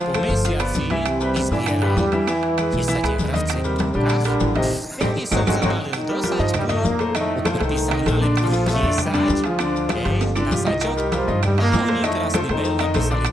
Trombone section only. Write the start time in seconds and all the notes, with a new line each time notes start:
Already playing: F3 F4
1.04 C3 C4
1.52 D3 D4
1.67 D3 D4
1.97 G2 G3
2.28 E3 E4
3.50 C3 C4
3.95 D3 D4
4.26 D3 D4
4.57 C3 C4
5.01 G3 A3 C4
5.32 F#3 G#3 C4
5.48 F#3 G#3 C4
5.63 F#3 G#3 C4
5.94 D#3 D#4
6.25 F3 F4
6.58 G2 G3
6.72 A#2 A#3
7.17 A2 A3
7.48 F3 F4
7.63 D#3 D#4
8.38 F3 F4
8.70 A2 A3
9.00 G2 G3
9.45 F3 F4
10.83 D#3 D#4
11.13 F3 F4
11.43 G2 G3
11.60 A#2 A#3
12.04 A2 A3
12.34 F3 F4
12.51 D#3 D#4
13.26 F3 F4